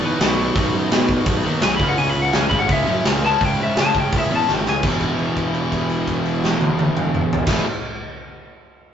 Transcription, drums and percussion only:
0.20 snare, open hi-hat
0.55 kick, open hi-hat
0.91 snare, open hi-hat
1.09 kick
1.26 kick, open hi-hat
1.61 snare, open hi-hat
1.79 kick
1.97 open hi-hat
2.33 snare, open hi-hat
2.51 kick
2.69 kick, open hi-hat
3.05 snare, open hi-hat
3.41 kick, open hi-hat
3.76 snare, open hi-hat
3.95 kick
4.13 kick, open hi-hat
4.48 snare
4.66 snare
4.83 kick, crash
5.01 kick, crash
5.19 crash
5.37 kick, crash
5.54 crash
5.72 kick, crash
5.90 crash
6.07 kick, crash
6.26 crash
6.44 snare
6.61 high tom
6.79 high tom
6.97 mid tom
7.14 mid tom
7.33 floor tom
7.47 kick, snare, crash

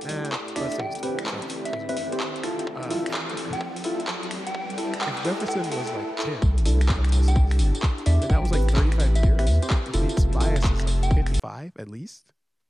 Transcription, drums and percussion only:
0.01 open hi-hat
0.09 open hi-hat
0.25 closed hi-hat
0.32 kick, clap
0.48 closed hi-hat
0.56 finger snap, open hi-hat
0.72 closed hi-hat
0.79 kick
0.95 closed hi-hat
1.03 open hi-hat
1.19 finger snap, closed hi-hat
1.26 kick, clap
1.42 closed hi-hat
1.50 open hi-hat
1.65 closed hi-hat
1.73 kick
1.89 open hi-hat
1.97 open hi-hat
2.12 closed hi-hat
2.20 kick, clap
2.36 closed hi-hat
2.43 finger snap, open hi-hat
2.59 closed hi-hat
2.67 kick
2.83 closed hi-hat
2.90 open hi-hat
3.06 finger snap, closed hi-hat
3.14 kick, clap
3.30 closed hi-hat
3.37 open hi-hat
3.53 closed hi-hat
3.61 kick
3.76 open hi-hat
3.84 open hi-hat
4.00 closed hi-hat
4.07 kick, clap
4.23 closed hi-hat
4.31 finger snap, open hi-hat
4.47 closed hi-hat
4.54 kick
4.70 closed hi-hat
4.78 open hi-hat
4.94 finger snap, closed hi-hat
5.01 kick, clap
5.17 closed hi-hat
5.25 open hi-hat
5.40 closed hi-hat
5.48 kick
5.64 open hi-hat
5.72 open hi-hat
5.87 closed hi-hat
6.19 clap
6.42 kick, tambourine
6.58 closed hi-hat
6.65 open hi-hat, tambourine
6.81 finger snap, closed hi-hat, tambourine
6.89 kick, clap, tambourine
7.04 finger snap, closed hi-hat
7.12 open hi-hat, tambourine
7.28 closed hi-hat, tambourine
7.36 kick, tambourine
7.51 finger snap, open hi-hat
7.59 open hi-hat, tambourine
7.75 closed hi-hat, tambourine
7.83 kick, clap, tambourine
7.98 closed hi-hat
8.06 open hi-hat, tambourine
8.22 closed hi-hat, tambourine
8.29 kick, tambourine
8.45 closed hi-hat
8.53 open hi-hat, tambourine
8.69 finger snap, closed hi-hat, tambourine
8.76 kick, clap, tambourine
8.92 finger snap, closed hi-hat
9.00 open hi-hat, tambourine
9.15 closed hi-hat, tambourine
9.23 kick, tambourine
9.39 finger snap, open hi-hat
9.47 open hi-hat, tambourine
9.62 closed hi-hat, tambourine
9.70 kick, clap, tambourine
9.86 closed hi-hat
9.93 open hi-hat, tambourine
10.09 closed hi-hat, tambourine
10.17 kick, tambourine
10.33 closed hi-hat
10.40 open hi-hat, tambourine
10.56 finger snap, closed hi-hat, tambourine
10.64 kick, clap, tambourine
10.80 finger snap, closed hi-hat
10.87 open hi-hat, tambourine
11.03 closed hi-hat, tambourine
11.11 kick, tambourine
11.26 finger snap, open hi-hat
11.34 open hi-hat, tambourine

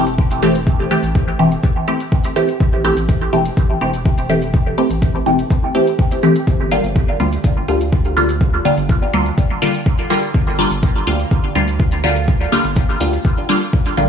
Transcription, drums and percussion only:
0.06 shaker
0.18 kick
0.30 shaker
0.43 closed hi-hat, shaker
0.55 shaker
0.67 kick, shaker
0.91 closed hi-hat
1.03 shaker
1.15 kick, shaker
1.39 closed hi-hat
1.51 shaker
1.63 kick, shaker
1.88 closed hi-hat
2.00 shaker
2.12 kick
2.24 shaker
2.36 closed hi-hat, shaker
2.48 shaker
2.60 kick, shaker
2.84 closed hi-hat
2.97 shaker
3.09 kick, shaker
3.33 closed hi-hat
3.45 shaker
3.57 kick, shaker
3.81 closed hi-hat
3.93 shaker
4.05 kick
4.18 shaker
4.30 closed hi-hat, shaker
4.42 shaker
4.54 kick, shaker
4.78 closed hi-hat
4.90 shaker
5.02 kick, shaker
5.26 closed hi-hat
5.39 shaker
5.51 kick, shaker
5.75 closed hi-hat
5.87 shaker
5.99 kick
6.11 shaker
6.23 closed hi-hat, shaker
6.35 shaker
6.47 kick, shaker
6.72 closed hi-hat
6.84 shaker
6.96 kick, shaker
7.20 closed hi-hat
7.32 shaker
7.44 kick, shaker
7.68 closed hi-hat
7.80 shaker
7.93 kick
8.05 shaker
8.17 closed hi-hat, shaker
8.29 shaker
8.41 kick, shaker
8.65 closed hi-hat
8.77 shaker
8.89 kick, shaker
9.14 closed hi-hat
9.26 shaker
9.38 kick, shaker
9.62 closed hi-hat
9.74 shaker
9.86 kick
9.98 shaker
10.10 closed hi-hat, shaker
10.22 shaker
10.34 kick, shaker
10.59 closed hi-hat
10.71 shaker
10.83 kick, shaker
11.07 closed hi-hat
11.19 shaker
11.31 kick, shaker
11.55 closed hi-hat
11.67 shaker
11.80 kick
11.92 shaker
12.04 closed hi-hat, shaker
12.16 shaker
12.28 kick, shaker
12.52 closed hi-hat
12.64 shaker
12.76 kick, shaker
13.01 closed hi-hat, shaker
13.13 shaker
13.25 kick, shaker
13.49 closed hi-hat
13.61 shaker
13.73 kick
13.85 shaker
13.97 closed hi-hat, shaker

